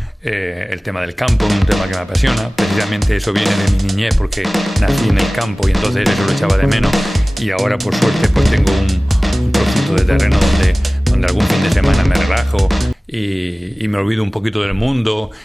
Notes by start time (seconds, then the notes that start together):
1.28 kick, closed hi-hat
1.40 snare
1.50 snare, closed hi-hat
1.62 kick
1.72 snare, closed hi-hat
1.93 closed hi-hat
2.15 kick, closed hi-hat
2.27 snare
2.37 closed hi-hat
2.58 snare, closed hi-hat
2.70 snare
2.80 snare, closed hi-hat
3.02 kick, closed hi-hat
3.24 closed hi-hat
3.36 snare
3.46 snare, open hi-hat
3.58 snare
3.67 kick, closed hi-hat
3.79 closed hi-hat
3.89 closed hi-hat
4.11 kick, closed hi-hat
4.33 closed hi-hat
4.45 snare
4.54 snare, closed hi-hat
4.66 snare
4.76 kick, closed hi-hat
4.88 C#3, snare
4.98 B2, snare, closed hi-hat
5.10 C#3, kick
5.19 snare, closed hi-hat
5.41 closed hi-hat
5.63 kick, closed hi-hat
5.75 snare
5.85 B2, closed hi-hat
6.06 snare, closed hi-hat
6.18 snare
6.28 C#3, snare, closed hi-hat
6.40 E3
6.50 kick, closed hi-hat
6.62 C#3
6.71 B2, closed hi-hat
6.83 C#3, snare
6.93 snare, open hi-hat
7.05 snare
7.15 kick, closed hi-hat
7.27 closed hi-hat
7.37 closed hi-hat
7.59 B2, closed hi-hat
7.80 closed hi-hat
7.92 snare
8.02 C#3, snare, closed hi-hat
8.14 E3, snare
8.24 C#2, kick, closed hi-hat
8.36 C#3, snare
8.45 B2, snare, closed hi-hat
8.58 C#3, kick
8.67 snare, closed hi-hat
8.89 closed hi-hat
9.11 kick, closed hi-hat
9.23 snare
9.33 B2, closed hi-hat
9.54 snare, closed hi-hat
9.66 snare
9.76 C#3, snare, closed hi-hat
9.88 E3
9.98 C#2, kick, closed hi-hat
10.10 C#3
10.20 B2, closed hi-hat
10.32 C#3, snare
10.41 snare, open hi-hat
10.53 snare
10.63 kick, closed hi-hat
10.75 closed hi-hat
10.85 closed hi-hat
11.06 B2, kick, closed hi-hat
11.28 closed hi-hat
11.40 snare
11.50 C#3, snare, closed hi-hat
11.62 E3, snare
11.72 C#2, kick, closed hi-hat
11.84 C#3, snare
11.93 B2, snare, closed hi-hat
12.05 C#3, kick
12.15 snare, closed hi-hat
12.37 closed hi-hat
12.59 kick, closed hi-hat
12.71 snare
12.80 B2, closed hi-hat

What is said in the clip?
eh, el tema del campo, un tema que me apasiona. Precisamente eso viene de mi niñez, porque nací en el campo y entonces eso lo echaba de menos. Y ahora, por suerte, pues tengo un, un trocito de terreno donde, donde algún fin de semana me relajo y, me olvido un poquito del mundo